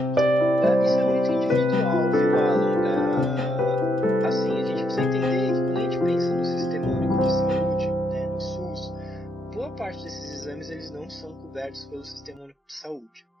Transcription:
0.00 1.45 C3 soft
0.00 0.32 C4 soft
0.17 0.54 G4 soft
0.17 0.63 D5 medium
0.41 0.76 E4 soft
0.62 0.98 G3 soft
0.62 1.49 C5 soft
0.86 1.20 C4 soft
1.07 1.41 G4 soft
1.29 1.50 E4 soft
1.50 3.14 C3 soft
1.50 2.13 B4 medium
1.72 2.05 G3 soft
1.93 2.26 F4 soft
2.13 2.47 D4 soft
2.13 2.34 A4 medium
2.33 2.67 C4 soft
2.33 3.17 G4 soft
2.55 2.88 G3 soft
2.76 3.09 F4 soft
2.96 3.17 D4 soft
3.17 4.94 C3 soft
3.38 3.73 C4 soft
3.59 3.95 G4 soft
3.59 4.03 B4 medium
3.82 4.17 E4 soft
4.03 4.40 G3 soft
4.03 4.97 A4 soft
4.25 4.63 C4 soft
4.49 4.88 G4 soft
4.74 4.98 E4 soft
4.98 7.16 C3 soft
4.98 5.75 G#4 soft
5.23 5.64 C4 soft
5.49 5.91 F4 soft
5.75 6.19 C4 soft
5.75 6.02 G4 soft
6.01 6.48 F3 soft
6.01 6.59 F4 soft
6.31 6.79 C4 soft
6.60 7.08 F4 soft
6.83 10.01 C2 soft
6.90 10.10 G2 soft
6.90 7.17 C4 soft
7.01 10.19 E3 soft
7.10 10.28 G3 soft
7.18 10.36 C4 soft

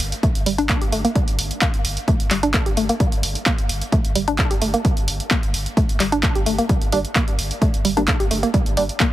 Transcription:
0.00 0.12 G1 loud
0.00 open hi-hat loud
0.12 closed hi-hat medium
0.23 0.28 A3 medium
0.23 kick loud
0.23 closed hi-hat medium
0.35 0.46 G1 medium
0.35 closed hi-hat medium
0.46 0.58 G1 medium
0.46 0.51 G3 medium
0.46 open hi-hat loud
0.58 0.69 G1 medium
0.58 0.63 D4 loud
0.58 closed hi-hat medium
0.69 0.74 A#3 medium
0.69 kick loud
0.69 clap loud
0.69 closed hi-hat medium
0.81 0.92 G1 medium
0.81 0.86 G4 medium
0.81 closed hi-hat medium
0.92 1.04 G1 loud
0.92 1.00 A3 medium
0.92 open hi-hat loud
1.05 1.09 A#3 medium
1.05 closed hi-hat medium
1.15 1.20 G3 medium
1.15 kick loud
1.15 closed hi-hat medium
1.28 1.38 G1 medium
1.28 closed hi-hat medium
1.39 1.50 G1 loud
1.39 open hi-hat loud
1.51 closed hi-hat medium
1.62 1.67 A#3 loud
1.62 kick loud
1.62 clap loud
1.62 closed hi-hat medium
1.74 1.84 G1 medium
1.74 closed hi-hat medium
1.85 1.97 G1 medium
1.85 open hi-hat loud
1.97 closed hi-hat medium
2.08 2.13 A3 medium
2.08 kick loud
2.08 closed hi-hat medium
2.20 2.30 G1 medium
2.20 closed hi-hat medium
2.31 2.42 G1 loud
2.31 2.36 G3 medium
2.31 clap medium
2.31 open hi-hat loud
2.43 2.54 G1 medium
2.43 2.47 D4 loud
2.43 closed hi-hat medium
2.54 2.59 A#3 loud
2.54 kick loud
2.54 clap loud
2.54 closed hi-hat medium
2.66 2.76 G1 medium
2.66 2.71 G4 medium
2.66 closed hi-hat medium
2.77 2.89 G1 loud
2.77 2.84 A3 medium
2.77 open hi-hat loud
2.89 2.94 A#3 medium
2.89 closed hi-hat medium
3.00 3.05 G3 medium
3.00 kick loud
3.00 closed hi-hat medium
3.12 3.22 G1 medium
3.12 closed hi-hat medium
3.23 3.35 G1 loud
3.23 open hi-hat loud
3.35 closed hi-hat medium
3.46 3.51 A#3 loud
3.46 kick loud
3.46 clap loud
3.46 closed hi-hat medium
3.58 3.69 G1 medium
3.58 closed hi-hat medium
3.69 3.81 G1 loud
3.69 open hi-hat loud
3.81 closed hi-hat medium
3.92 3.97 A3 medium
3.92 kick loud
3.92 closed hi-hat medium
4.05 4.15 G1 medium
4.05 closed hi-hat medium
4.15 4.27 G1 loud
4.15 4.20 G3 medium
4.15 open hi-hat loud
4.28 4.38 G1 medium
4.28 4.32 D4 loud
4.28 closed hi-hat medium
4.39 4.44 A#3 medium
4.39 kick loud
4.39 clap loud
4.39 closed hi-hat medium
4.51 4.61 G1 medium
4.51 4.55 G4 medium
4.51 closed hi-hat medium
4.62 4.74 G1 loud
4.62 4.69 A3 medium
4.62 open hi-hat loud
4.74 4.78 A#3 medium
4.74 closed hi-hat medium
4.85 4.90 G3 medium
4.85 kick loud
4.85 closed hi-hat medium
4.97 5.07 G1 medium
4.97 closed hi-hat medium
5.08 5.20 G1 medium
5.08 open hi-hat loud
5.20 closed hi-hat medium
5.31 5.36 A#3 loud
5.31 kick loud
5.31 clap loud
5.31 closed hi-hat medium
5.43 5.53 G1 medium
5.43 closed hi-hat medium
5.54 5.66 G1 loud
5.54 open hi-hat loud
5.66 closed hi-hat medium
5.77 5.82 A3 medium
5.77 kick loud
5.77 closed hi-hat medium
5.89 5.99 G1 medium
5.89 closed hi-hat medium
6.00 6.12 G1 loud
6.00 6.05 G3 medium
6.00 clap medium
6.00 open hi-hat loud
6.12 6.23 G1 medium
6.12 6.17 D4 loud
6.12 closed hi-hat medium
6.23 6.28 A#3 medium
6.23 kick loud
6.23 clap loud
6.23 closed hi-hat medium
6.35 6.46 G1 medium
6.35 6.40 G4 medium
6.35 closed hi-hat medium
6.46 6.58 G1 loud
6.46 6.54 A3 medium
6.46 open hi-hat loud
6.58 6.63 A#3 medium
6.58 closed hi-hat medium
6.69 6.74 G3 medium
6.69 kick loud
6.69 closed hi-hat medium
6.81 6.92 G1 medium
6.81 closed hi-hat medium
6.92 7.04 G1 loud
6.92 6.99 G3 loud
6.92 6.99 A#3 medium
6.92 6.99 D4 loud
6.92 open hi-hat loud
7.05 closed hi-hat medium
7.15 7.20 A#3 loud
7.15 kick loud
7.15 clap loud
7.15 closed hi-hat medium
7.28 7.38 G1 medium
7.28 closed hi-hat medium
7.39 7.50 G1 medium
7.39 open hi-hat loud
7.51 closed hi-hat medium
7.62 7.67 A3 medium
7.62 kick loud
7.62 closed hi-hat medium
7.74 7.84 G1 medium
7.74 closed hi-hat medium
7.85 7.96 G1 loud
7.85 7.90 G3 medium
7.85 open hi-hat loud
7.97 8.08 G1 medium
7.97 8.03 G3 loud
7.97 8.03 A#3 medium
7.97 8.03 D4 loud
7.97 8.01 D4 loud
7.97 closed hi-hat medium
8.08 8.13 A#3 loud
8.08 kick loud
8.08 clap loud
8.08 closed hi-hat medium
8.20 8.30 G1 medium
8.20 8.24 G4 medium
8.20 closed hi-hat medium
8.31 8.43 G1 loud
8.31 8.38 A3 medium
8.31 open hi-hat loud
8.43 8.47 A#3 medium
8.43 closed hi-hat medium
8.54 8.59 G3 medium
8.54 kick loud
8.54 closed hi-hat medium
8.66 8.76 G1 medium
8.66 closed hi-hat medium
8.77 8.89 G1 loud
8.77 8.84 G3 medium
8.77 8.84 A#3 medium
8.77 8.84 D4 loud
8.77 open hi-hat loud
8.89 closed hi-hat medium
9.00 9.05 A#3 loud
9.00 kick loud
9.00 clap loud
9.00 closed hi-hat medium

